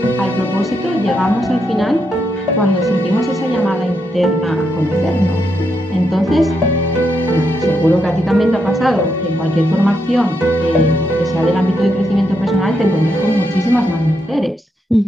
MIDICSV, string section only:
0, 0, Header, 1, 2, 480
1, 0, Start_track
1, 0, Key_signature, 2, "minor"
1, 0, Tempo, 696056
1, 24, Time_signature, 3, 2, 24, 8
1, 3384, Tempo, 681818
1, 6264, Tempo, 702576
1, 7704, Tempo, 684932
1, 10061, End_track
2, 0, Start_track
2, 0, Title_t, "String section"
2, 0, Program_c, 0, 48
2, 0, Note_on_c, 0, 66, 89
2, 25, Note_on_c, 0, 50, 69
2, 25, Note_on_c, 0, 59, 66
2, 1436, Note_off_c, 0, 66, 0
2, 1451, Note_off_c, 0, 50, 0
2, 1451, Note_off_c, 0, 59, 0
2, 1457, Note_on_c, 0, 52, 73
2, 1457, Note_on_c, 0, 66, 86
2, 1458, Note_on_c, 0, 57, 69
2, 2890, Note_off_c, 0, 52, 0
2, 2891, Note_off_c, 0, 57, 0
2, 2891, Note_off_c, 0, 66, 0
2, 2897, Note_on_c, 0, 59, 75
2, 2898, Note_on_c, 0, 69, 86
2, 2899, Note_on_c, 0, 51, 72
2, 2905, Note_on_c, 0, 42, 80
2, 4329, Note_off_c, 0, 69, 0
2, 4330, Note_off_c, 0, 51, 0
2, 4333, Note_off_c, 0, 42, 0
2, 4340, Note_on_c, 0, 67, 89
2, 4349, Note_on_c, 0, 52, 81
2, 5748, Note_off_c, 0, 59, 0
2, 5763, Note_off_c, 0, 67, 0
2, 5768, Note_off_c, 0, 52, 0
2, 5781, Note_on_c, 0, 46, 74
2, 5785, Note_on_c, 0, 66, 87
2, 5789, Note_on_c, 0, 52, 72
2, 7214, Note_off_c, 0, 46, 0
2, 7242, Note_on_c, 0, 55, 62
2, 8646, Note_off_c, 0, 66, 0
2, 8665, Note_off_c, 0, 55, 0
2, 8669, Note_on_c, 0, 61, 71
2, 8670, Note_on_c, 0, 67, 96
2, 10061, Note_off_c, 0, 52, 0
2, 10061, Note_off_c, 0, 61, 0
2, 10061, Note_off_c, 0, 67, 0
2, 10061, End_track
0, 0, End_of_file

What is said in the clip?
al propósito llegamos al final cuando sentimos esa llamada interna a conocernos. Entonces, seguro que a ti también te ha pasado que en cualquier formación que, sea del ámbito de crecimiento personal te encuentras con muchísimas más mujeres.